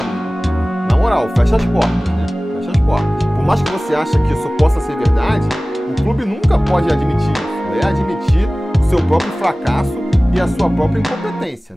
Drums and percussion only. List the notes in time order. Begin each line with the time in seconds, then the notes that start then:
0.44 closed hi-hat
0.90 kick, closed hi-hat
1.36 kick, closed hi-hat
1.60 clap
1.82 clap, closed hi-hat
2.06 closed hi-hat
2.28 closed hi-hat
2.74 kick, closed hi-hat
2.98 clap
3.21 closed hi-hat
3.67 clap, closed hi-hat
4.13 kick, closed hi-hat
4.59 kick, closed hi-hat
5.05 kick, closed hi-hat
5.51 clap, closed hi-hat
5.75 closed hi-hat
5.97 closed hi-hat
6.44 kick, closed hi-hat
6.67 clap
6.90 closed hi-hat
7.36 clap, closed hi-hat
7.82 closed hi-hat
8.28 kick, closed hi-hat
8.75 kick, closed hi-hat
8.98 clap
9.21 clap, closed hi-hat
9.44 closed hi-hat
9.67 closed hi-hat
10.13 kick, closed hi-hat
10.37 clap
10.59 closed hi-hat
11.05 clap, closed hi-hat